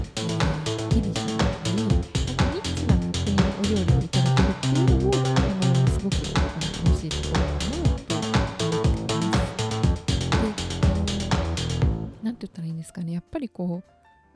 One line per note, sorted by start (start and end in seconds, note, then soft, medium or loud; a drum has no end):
0.04 closed hi-hat soft
0.17 0.27 A2 medium
0.17 closed hi-hat medium
0.17 tambourine medium
0.29 0.40 A2 medium
0.29 closed hi-hat medium
0.29 tambourine soft
0.41 0.52 A1 loud
0.41 kick loud
0.41 snare loud
0.41 clap loud
0.41 closed hi-hat medium
0.41 tambourine soft
0.54 closed hi-hat soft
0.66 0.77 A2 medium
0.66 closed hi-hat medium
0.66 tambourine medium
0.78 0.89 A2 medium
0.78 closed hi-hat medium
0.78 tambourine soft
0.91 1.13 A1 medium
0.91 kick loud
0.91 closed hi-hat soft
0.91 tambourine soft
1.03 closed hi-hat soft
1.16 1.27 A2 loud
1.16 closed hi-hat medium
1.16 tambourine medium
1.28 1.39 A2 loud
1.28 closed hi-hat medium
1.28 tambourine soft
1.40 1.51 A1 loud
1.40 kick loud
1.40 snare loud
1.40 clap loud
1.40 closed hi-hat soft
1.40 tambourine soft
1.53 closed hi-hat soft
1.65 1.76 A2 medium
1.65 closed hi-hat medium
1.65 tambourine medium
1.77 1.88 A2 medium
1.77 closed hi-hat medium
1.77 tambourine soft
1.90 2.01 F2 loud
1.90 kick loud
1.90 closed hi-hat soft
1.90 tambourine soft
2.03 closed hi-hat soft
2.15 2.26 F1 medium
2.15 kick medium
2.15 closed hi-hat medium
2.15 tambourine medium
2.27 2.38 F1 medium
2.27 closed hi-hat medium
2.27 tambourine soft
2.40 2.51 F2 medium
2.40 kick loud
2.40 snare loud
2.40 clap loud
2.40 closed hi-hat medium
2.40 tambourine soft
2.52 closed hi-hat soft
2.64 2.75 F1 medium
2.64 closed hi-hat medium
2.64 tambourine medium
2.77 2.88 F1 medium
2.77 closed hi-hat medium
2.77 tambourine soft
2.89 3.11 F2 medium
2.89 kick loud
2.89 closed hi-hat soft
2.89 tambourine soft
3.02 closed hi-hat soft
3.14 3.25 F1 loud
3.14 closed hi-hat medium
3.14 tambourine medium
3.26 3.37 F1 medium
3.26 closed hi-hat medium
3.26 tambourine soft
3.39 3.50 F2 medium
3.39 kick loud
3.39 snare loud
3.39 clap loud
3.39 closed hi-hat soft
3.39 tambourine soft
3.51 closed hi-hat soft
3.64 3.75 F1 medium
3.64 closed hi-hat medium
3.64 tambourine medium
3.76 3.87 F1 medium
3.76 closed hi-hat soft
3.76 tambourine soft
3.88 3.99 C2 loud
3.88 kick loud
3.88 closed hi-hat medium
3.88 tambourine soft
4.01 closed hi-hat soft
4.13 4.24 C3 medium
4.13 closed hi-hat medium
4.13 tambourine medium
4.26 4.37 C3 medium
4.26 closed hi-hat soft
4.26 tambourine soft
4.38 4.49 C2 loud
4.38 kick loud
4.38 snare loud
4.38 clap loud
4.38 closed hi-hat soft
4.38 tambourine soft
4.51 closed hi-hat soft
4.63 4.74 C3 medium
4.63 closed hi-hat medium
4.63 tambourine medium
4.75 4.86 C3 medium
4.75 closed hi-hat soft
4.75 tambourine soft
4.88 5.09 C2 medium
4.88 kick loud
4.88 closed hi-hat soft
4.88 tambourine soft
5.00 closed hi-hat soft
5.12 5.23 C3 loud
5.12 closed hi-hat medium
5.12 tambourine medium
5.25 5.36 C3 loud
5.25 closed hi-hat soft
5.25 tambourine soft
5.37 5.48 C2 loud
5.37 kick loud
5.37 snare loud
5.37 clap medium
5.37 closed hi-hat soft
5.37 tambourine soft
5.50 closed hi-hat soft
5.62 5.73 C3 loud
5.62 closed hi-hat medium
5.62 tambourine medium
5.74 5.85 C3 loud
5.74 closed hi-hat medium
5.74 tambourine soft
5.87 5.98 D2 loud
5.87 kick loud
5.87 closed hi-hat medium
5.87 tambourine soft
5.99 closed hi-hat soft
6.12 6.23 D1 medium
6.12 kick medium
6.12 closed hi-hat medium
6.12 tambourine medium
6.24 6.35 D1 medium
6.24 closed hi-hat medium
6.24 tambourine soft
6.36 6.47 D2 loud
6.36 kick loud
6.36 snare loud
6.36 clap loud
6.36 closed hi-hat medium
6.36 tambourine soft
6.49 closed hi-hat soft
6.61 6.72 D1 medium
6.61 closed hi-hat medium
6.61 tambourine medium
6.74 6.85 D1 loud
6.74 closed hi-hat medium
6.74 tambourine soft
6.86 6.97 D2 loud
6.86 kick loud
6.86 closed hi-hat medium
6.86 tambourine soft
6.99 closed hi-hat soft
7.11 7.22 D1 medium
7.11 closed hi-hat medium
7.11 tambourine medium
7.23 7.34 D1 loud
7.23 closed hi-hat soft
7.23 tambourine soft
7.36 7.57 D2 loud
7.36 kick loud
7.36 snare loud
7.36 clap loud
7.36 closed hi-hat medium
7.48 closed hi-hat soft
7.60 7.71 D1 loud
7.60 closed hi-hat medium
7.60 tambourine medium
7.73 7.84 D1 medium
7.73 closed hi-hat medium
7.73 tambourine soft
7.85 7.96 A1 medium
7.85 kick loud
7.85 closed hi-hat medium
7.85 tambourine soft
7.98 closed hi-hat soft
8.10 8.21 A2 medium
8.10 closed hi-hat loud
8.10 tambourine medium
8.22 8.33 A2 medium
8.22 closed hi-hat medium
8.22 tambourine soft
8.35 8.46 A1 medium
8.35 kick loud
8.35 snare loud
8.35 clap loud
8.35 closed hi-hat medium
8.35 tambourine soft
8.47 closed hi-hat soft
8.59 8.70 A2 medium
8.59 closed hi-hat loud
8.59 tambourine medium
8.72 8.83 A2 medium
8.72 closed hi-hat medium
8.72 tambourine soft
8.84 9.06 A1 medium
8.84 kick loud
8.84 closed hi-hat medium
8.84 tambourine soft
8.97 closed hi-hat soft
9.09 9.20 A2 loud
9.09 closed hi-hat medium
9.09 tambourine medium
9.21 9.32 A2 loud
9.21 closed hi-hat medium
9.21 tambourine soft
9.34 9.45 A1 loud
9.34 kick loud
9.34 snare loud
9.34 clap loud
9.34 closed hi-hat medium
9.34 tambourine soft
9.46 closed hi-hat soft
9.59 9.70 A2 loud
9.59 closed hi-hat medium
9.59 tambourine medium
9.71 9.82 A2 loud
9.71 closed hi-hat medium
9.71 tambourine soft
9.83 9.94 F2 loud
9.83 kick loud
9.83 closed hi-hat medium
9.83 tambourine soft
9.96 closed hi-hat soft
10.08 10.19 F1 medium
10.08 kick medium
10.08 closed hi-hat loud
10.08 tambourine medium
10.21 10.32 F1 medium
10.21 closed hi-hat medium
10.21 tambourine soft
10.33 10.44 F2 loud
10.33 kick loud
10.33 snare loud
10.33 clap loud
10.33 closed hi-hat medium
10.33 tambourine soft
10.45 closed hi-hat soft
10.58 10.69 F1 medium
10.58 closed hi-hat loud
10.58 tambourine medium
10.70 10.81 F1 loud
10.70 closed hi-hat medium
10.70 tambourine soft
10.83 11.04 E2 medium
10.83 kick loud
10.83 snare medium
10.83 closed hi-hat medium
10.83 tambourine soft
10.95 closed hi-hat soft
11.07 11.18 E1 medium
11.07 closed hi-hat medium
11.07 tambourine medium
11.20 11.31 E1 loud
11.20 closed hi-hat medium
11.20 tambourine soft
11.32 11.54 E2 medium
11.32 kick loud
11.32 snare loud
11.32 clap loud
11.32 closed hi-hat medium
11.32 tambourine soft
11.45 closed hi-hat soft
11.57 11.68 E1 medium
11.57 closed hi-hat loud
11.57 tambourine medium
11.69 11.80 E1 loud
11.69 closed hi-hat medium
11.69 tambourine soft
11.82 12.05 A1 loud
11.82 kick loud